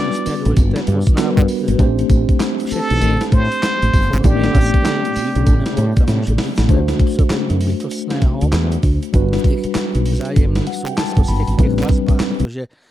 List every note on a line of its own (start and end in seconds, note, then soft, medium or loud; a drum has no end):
0.00 1.14 G3 medium
0.00 1.14 B3 medium
0.00 1.15 D4 medium
0.00 1.15 F#4 medium
0.00 1.15 B4 medium
0.00 0.57 D5 medium
0.15 closed hi-hat medium
0.15 shaker soft
0.26 muted fretless electric bass stroke soft
0.26 open hi-hat medium
0.26 tambourine medium
0.26 shaker medium
0.45 0.54 A1 medium
0.45 closed hi-hat soft
0.45 shaker medium
0.57 0.71 G1 loud
0.57 kick loud
0.57 closed hi-hat medium
0.57 tambourine medium
0.57 shaker medium
0.76 snare medium
0.76 closed hi-hat medium
0.76 shaker soft
0.87 1.02 G2 loud
0.87 closed hi-hat medium
0.87 shaker medium
1.06 kick loud
1.06 closed hi-hat medium
1.06 shaker medium
1.18 1.79 G3 medium
1.18 1.79 B3 medium
1.18 1.78 D4 medium
1.18 1.80 F#4 medium
1.18 1.27 A#4 medium
1.18 snare loud
1.18 clap medium
1.18 closed hi-hat medium
1.18 tambourine loud
1.18 shaker medium
1.26 1.83 B4 medium
1.37 1.46 G2 medium
1.37 kick medium
1.37 closed hi-hat medium
1.37 shaker medium
1.48 open hi-hat medium
1.48 tambourine medium
1.68 1.77 G#1 medium
1.68 closed hi-hat medium
1.68 shaker medium
1.78 2.02 A1 loud
1.78 4.20 A3 medium
1.78 4.20 C4 medium
1.78 4.20 D4 medium
1.78 4.21 G4 medium
1.78 4.21 C5 medium
1.78 kick loud
1.78 closed hi-hat medium
1.78 tambourine medium
1.78 shaker medium
1.99 closed hi-hat medium
1.99 shaker medium
2.10 2.24 A1 loud
2.10 kick loud
2.10 closed hi-hat medium
2.10 tambourine medium
2.10 shaker medium
2.29 kick loud
2.29 closed hi-hat medium
2.29 shaker soft
2.40 snare loud
2.40 clap medium
2.40 closed hi-hat medium
2.40 tambourine loud
2.40 shaker medium
2.60 closed hi-hat medium
2.60 shaker soft
2.71 3.35 A4 loud
2.71 muted fretless electric bass stroke soft
2.71 open hi-hat medium
2.71 tambourine medium
2.71 shaker medium
2.90 2.99 B1 medium
2.90 closed hi-hat medium
2.90 shaker soft
3.02 3.16 A1 medium
3.02 closed hi-hat medium
3.02 tambourine medium
3.02 shaker medium
3.21 snare medium
3.21 closed hi-hat medium
3.21 shaker soft
3.32 3.47 A2 loud
3.32 4.27 C5 loud
3.32 kick medium
3.32 closed hi-hat medium
3.32 shaker medium
3.52 closed hi-hat medium
3.52 shaker soft
3.63 snare loud
3.63 clap medium
3.63 closed hi-hat medium
3.63 tambourine loud
3.63 shaker medium
3.82 3.91 A1 medium
3.82 closed hi-hat medium
3.82 shaker medium
3.94 4.08 G1 medium
3.94 kick medium
3.94 open hi-hat medium
3.94 tambourine medium
4.13 4.22 G#1 medium
4.13 closed hi-hat soft
4.13 shaker medium
4.23 4.47 A1 loud
4.23 6.65 A3 medium
4.23 4.32 B3 soft
4.23 6.65 D4 medium
4.23 6.66 G4 medium
4.23 6.08 G4 loud
4.23 6.66 D5 medium
4.23 kick loud
4.23 closed hi-hat medium
4.23 tambourine medium
4.23 shaker medium
4.30 6.68 C4 medium
4.43 snare medium
4.43 closed hi-hat medium
4.43 shaker medium
4.55 4.69 A1 loud
4.55 kick medium
4.55 closed hi-hat medium
4.55 tambourine medium
4.55 shaker medium
4.74 kick loud
4.74 closed hi-hat medium
4.74 shaker soft
4.85 snare loud
4.85 clap loud
4.85 closed hi-hat medium
4.85 tambourine loud
4.85 shaker medium
5.05 closed hi-hat medium
5.05 shaker soft
5.16 muted fretless electric bass stroke medium
5.16 open hi-hat medium
5.16 tambourine medium
5.16 shaker medium
5.35 5.44 B1 medium
5.35 closed hi-hat medium
5.35 shaker soft
5.46 5.61 A1 medium
5.46 kick loud
5.46 closed hi-hat medium
5.46 tambourine medium
5.46 shaker medium
5.66 snare medium
5.66 closed hi-hat medium
5.66 shaker soft
5.77 5.92 A2 loud
5.77 closed hi-hat medium
5.77 shaker medium
5.96 kick loud
5.96 closed hi-hat medium
5.96 shaker medium
6.08 6.23 A2 loud
6.08 snare medium
6.08 closed hi-hat medium
6.08 shaker medium
6.27 6.36 A1 medium
6.27 closed hi-hat medium
6.27 shaker medium
6.38 snare loud
6.38 open hi-hat medium
6.58 6.67 A1 medium
6.58 snare loud
6.58 closed hi-hat medium
6.58 shaker medium
6.68 6.92 D2 loud
6.68 9.09 A3 medium
6.68 9.10 D4 medium
6.68 6.78 F4 medium
6.68 9.11 C5 medium
6.68 kick loud
6.68 closed hi-hat medium
6.68 shaker medium
6.76 9.13 F#4 medium
6.88 snare medium
6.88 closed hi-hat medium
6.88 shaker medium
7.00 kick medium
7.00 closed hi-hat medium
7.19 muted fretless electric bass stroke soft
7.19 kick medium
7.19 closed hi-hat medium
7.19 shaker soft
7.30 muted fretless electric bass stroke soft
7.30 snare loud
7.30 clap medium
7.30 closed hi-hat medium
7.30 shaker medium
7.50 7.73 F#2 medium
7.50 closed hi-hat medium
7.50 shaker soft
7.61 open hi-hat medium
7.61 shaker soft
7.80 closed hi-hat soft
7.80 shaker soft
7.91 closed hi-hat medium
7.91 shaker medium
8.10 snare medium
8.10 closed hi-hat medium
8.10 shaker soft
8.22 muted fretless electric bass stroke soft
8.22 kick medium
8.22 closed hi-hat medium
8.41 8.50 D2 medium
8.41 closed hi-hat soft
8.41 shaker medium
8.52 8.76 E2 medium
8.52 snare loud
8.52 clap medium
8.52 closed hi-hat medium
8.52 shaker medium
8.72 closed hi-hat medium
8.72 shaker medium
8.83 8.98 D2 medium
8.83 kick medium
8.83 open hi-hat medium
8.83 shaker medium
9.02 closed hi-hat soft
9.02 shaker medium
9.13 9.37 G1 loud
9.13 11.54 G3 medium
9.13 11.55 D4 medium
9.13 11.55 F#4 medium
9.13 11.55 B4 medium
9.13 kick loud
9.13 closed hi-hat medium
9.13 shaker medium
9.33 snare medium
9.33 closed hi-hat medium
9.33 shaker medium
9.44 kick medium
9.44 closed hi-hat medium
9.64 muted fretless electric bass stroke soft
9.64 closed hi-hat medium
9.64 shaker soft
9.75 muted fretless electric bass stroke soft
9.75 snare loud
9.75 clap medium
9.75 closed hi-hat medium
9.75 shaker medium
9.95 10.18 B1 medium
9.95 closed hi-hat medium
9.95 shaker soft
10.06 open hi-hat medium
10.06 shaker medium
10.25 closed hi-hat soft
10.25 shaker soft
10.36 10.60 G1 medium
10.36 kick loud
10.36 closed hi-hat medium
10.36 shaker medium
10.55 snare medium
10.55 closed hi-hat medium
10.55 shaker soft
10.67 10.85 F#5 medium
10.67 closed hi-hat medium
10.86 10.97 G5 medium
10.86 closed hi-hat medium
10.86 shaker medium
10.97 11.26 A5 medium
10.97 snare loud
10.97 clap medium
10.97 closed hi-hat medium
10.97 shaker medium
11.17 11.25 G1 medium
11.17 kick medium
11.17 closed hi-hat medium
11.17 shaker medium
11.28 11.43 G1 medium
11.28 11.57 B5 medium
11.28 open hi-hat medium
11.28 shaker medium
11.47 11.56 G#1 medium
11.47 closed hi-hat soft
11.47 shaker medium
11.58 11.82 A1 loud
11.58 12.45 G3 medium
11.58 12.45 C4 medium
11.58 12.45 D4 medium
11.58 12.45 B4 medium
11.58 kick loud
11.58 closed hi-hat medium
11.58 shaker medium
11.78 snare medium
11.78 closed hi-hat soft
11.78 shaker soft
11.89 kick medium
11.89 closed hi-hat medium
12.08 muted fretless electric bass stroke soft
12.08 kick loud
12.08 closed hi-hat medium
12.08 shaker soft
12.20 muted fretless electric bass stroke soft
12.20 snare loud
12.20 clap loud
12.20 closed hi-hat medium
12.20 shaker medium
12.40 12.45 C2 medium
12.40 closed hi-hat medium
12.40 shaker soft